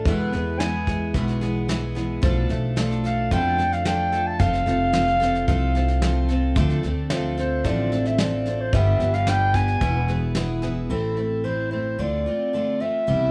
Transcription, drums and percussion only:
0.05 kick, snare
0.33 snare
0.60 snare
0.87 kick, snare
1.14 kick, snare
1.28 snare
1.41 snare
1.69 snare
1.96 snare
2.23 kick, snare
2.50 snare
2.77 snare
2.91 snare
3.05 snare
3.31 kick, snare
3.59 snare
3.72 snare
3.85 snare
4.13 snare
4.40 kick, snare
4.54 snare
4.67 snare
4.93 snare
5.08 snare
5.22 snare
5.35 snare
5.48 kick, snare
5.75 snare
5.88 snare
6.02 snare
6.29 snare
6.56 kick, snare
6.69 snare
6.83 snare
7.10 snare
7.38 snare
7.64 kick, snare
7.92 snare
8.05 snare
8.18 snare
8.46 snare
8.73 kick, snare
9.00 snare
9.14 snare
9.27 snare
9.54 kick, snare
9.68 snare
9.81 kick, snare
10.08 snare
10.35 snare
10.62 snare

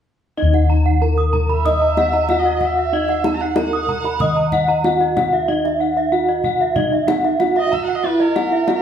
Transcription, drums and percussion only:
0.54 kendang slap
1.33 kendang low
1.50 kendang slap
1.66 kendang low
1.97 kendang high
2.13 kendang slap
2.29 kendang high
2.45 kendang slap
2.61 kendang low
3.08 kendang slap
3.24 kendang high
3.56 kendang high
3.88 kendang low
4.04 kendang slap
4.20 kendang low
4.52 kendang low
4.68 kendang slap
4.84 kendang high
5.01 kendang slap
5.17 kendang high, kendang low
5.65 kendang slap
6.44 kendang low
6.76 kendang low
7.08 kendang high
7.24 kendang slap
7.40 kendang high
7.56 kendang slap
7.73 kendang low
8.20 kendang slap
8.36 kendang high
8.52 kendang slap
8.68 kendang high

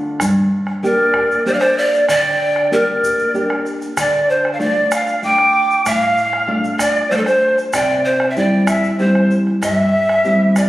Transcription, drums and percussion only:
0.20 bombo rim, bombo low, shaker
0.67 bombo rim
0.85 shaker
1.14 bombo rim, bombo low
1.31 shaker
1.47 shaker
1.61 bombo rim
1.78 shaker
1.93 bombo rim, shaker
2.09 bombo rim, bombo low, shaker
2.56 bombo rim
2.73 shaker
3.03 bombo low, shaker
3.19 shaker
3.35 shaker
3.50 bombo rim
3.66 shaker
3.82 bombo rim, shaker
3.97 bombo rim, bombo low, shaker
4.45 bombo rim
4.60 shaker
4.92 bombo rim, shaker
5.07 shaker
5.23 shaker
5.38 bombo rim
5.70 bombo rim, shaker
5.86 bombo rim, bombo low, shaker
6.02 shaker
6.17 shaker
6.33 bombo rim
6.64 shaker
6.79 bombo rim, bombo low, shaker
6.95 bombo rim, shaker
7.12 shaker
7.26 bombo rim, shaker
7.58 bombo rim, shaker
7.73 bombo rim, bombo low, shaker
8.20 bombo rim
8.36 shaker
8.67 bombo rim, bombo low, shaker
8.84 shaker
8.99 shaker
9.15 bombo rim
9.31 shaker
9.47 bombo rim
9.63 bombo rim, bombo low, shaker
10.09 bombo rim
10.25 shaker
10.56 bombo rim, bombo low, shaker

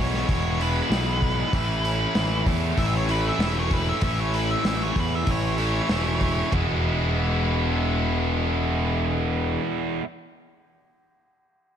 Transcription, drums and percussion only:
0.14 snare
0.29 kick, open hi-hat
0.61 open hi-hat
0.92 snare, open hi-hat
1.22 kick, open hi-hat
1.53 kick, open hi-hat
1.85 open hi-hat
2.15 snare, open hi-hat
2.46 kick, open hi-hat
2.78 kick, open hi-hat
3.09 open hi-hat
3.40 snare, open hi-hat
3.71 kick, open hi-hat
4.01 kick, open hi-hat
4.34 open hi-hat
4.65 snare, open hi-hat
4.96 kick, open hi-hat
5.27 kick, open hi-hat
5.58 open hi-hat
5.89 snare, open hi-hat
6.21 kick, open hi-hat
6.52 kick, floor tom, ride bell

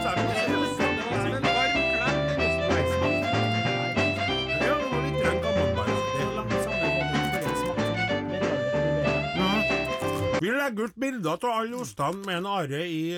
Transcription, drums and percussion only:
0.17 snare, hi-hat pedal
0.36 snare
0.48 brush sweep, snare
0.80 snare, hi-hat pedal
0.99 snare
1.11 brush sweep, snare
1.43 snare, hi-hat pedal
1.63 snare
1.75 brush sweep, snare
2.07 snare, hi-hat pedal
2.27 snare
2.38 brush sweep, snare
2.70 snare, hi-hat pedal
2.90 snare
3.02 brush sweep, snare
3.21 snare
3.33 snare, hi-hat pedal
3.53 snare
3.65 brush sweep, snare
3.97 snare, hi-hat pedal
4.17 snare
4.29 brush sweep, snare
4.60 snare, hi-hat pedal
4.81 snare
4.92 brush sweep, snare
5.24 snare, hi-hat pedal
5.55 brush sweep, snare
5.86 snare, hi-hat pedal
6.06 snare
6.18 brush sweep, snare
6.50 snare, hi-hat pedal
6.71 snare
6.83 brush sweep, snare
7.14 snare, hi-hat pedal
7.34 snare
7.45 brush sweep, snare
7.78 snare, hi-hat pedal
8.10 brush sweep, snare
8.42 snare, hi-hat pedal
8.74 brush sweep, snare
9.06 snare, hi-hat pedal
9.38 brush sweep, snare
9.70 snare, hi-hat pedal
9.90 snare
10.02 brush sweep, snare
10.33 snare, hi-hat pedal

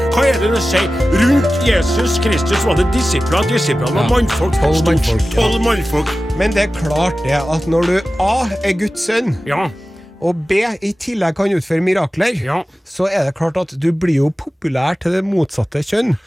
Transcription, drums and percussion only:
0.12 closed hi-hat
0.23 closed hi-hat
0.34 closed hi-hat
0.56 closed hi-hat
0.78 clap, closed hi-hat
1.00 kick, closed hi-hat
1.22 closed hi-hat
1.44 closed hi-hat
1.50 closed hi-hat
1.55 closed hi-hat
1.61 closed hi-hat
1.66 kick, closed hi-hat
1.88 closed hi-hat
1.99 cross-stick, closed hi-hat
2.10 closed hi-hat
2.32 closed hi-hat
2.54 clap, closed hi-hat
2.76 kick, closed hi-hat
2.98 closed hi-hat
3.21 closed hi-hat
3.26 closed hi-hat
3.32 closed hi-hat
3.37 closed hi-hat
3.43 closed hi-hat
3.65 closed hi-hat
3.87 closed hi-hat
4.09 kick, closed hi-hat
4.31 clap, closed hi-hat
4.53 kick, closed hi-hat
4.64 cross-stick
4.75 closed hi-hat
4.97 kick, closed hi-hat
5.05 closed hi-hat
5.12 closed hi-hat
5.19 kick, closed hi-hat, crash
5.41 closed hi-hat
5.52 closed hi-hat
5.63 closed hi-hat
5.85 closed hi-hat
6.07 clap, closed hi-hat
6.29 kick, closed hi-hat
6.52 closed hi-hat
6.74 closed hi-hat
6.79 closed hi-hat
6.85 closed hi-hat
6.90 closed hi-hat
6.96 closed hi-hat
7.18 closed hi-hat
7.29 closed hi-hat
7.40 closed hi-hat
7.62 closed hi-hat
7.84 clap, closed hi-hat
8.06 kick, closed hi-hat
8.28 closed hi-hat
8.50 closed hi-hat
8.56 closed hi-hat
8.61 closed hi-hat
8.66 closed hi-hat

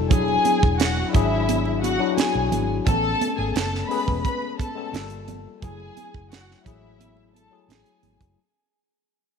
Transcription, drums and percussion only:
0.10 kick, closed hi-hat, low conga
0.28 muted conga
0.45 closed hi-hat, high conga
0.63 kick
0.80 snare, closed hi-hat
0.97 muted conga
1.14 kick, closed hi-hat
1.49 closed hi-hat, muted conga, high conga
1.65 muted conga
1.83 closed hi-hat, high conga
2.18 snare, closed hi-hat, high conga
2.34 muted conga
2.52 closed hi-hat, high conga, low conga
2.86 kick, closed hi-hat, muted conga, low conga
3.21 closed hi-hat, high conga
3.56 snare, closed hi-hat, muted conga
3.74 snare, muted conga
3.91 open hi-hat
4.08 kick
4.25 kick, closed hi-hat, high conga
4.42 muted conga
4.59 kick, closed hi-hat, high conga
4.94 snare, closed hi-hat, muted conga, high conga
5.10 closed hi-hat, muted conga
5.28 closed hi-hat, high conga, low conga
5.62 kick, closed hi-hat, low conga
5.80 muted conga
5.97 closed hi-hat, high conga
6.14 kick
6.32 snare, closed hi-hat, muted conga
6.51 snare
6.66 kick, closed hi-hat
7.00 closed hi-hat, high conga
7.17 muted conga
7.34 closed hi-hat, high conga
7.69 snare, closed hi-hat, high conga
7.85 closed hi-hat, muted conga
8.03 closed hi-hat, high conga, low conga
8.21 kick, closed hi-hat

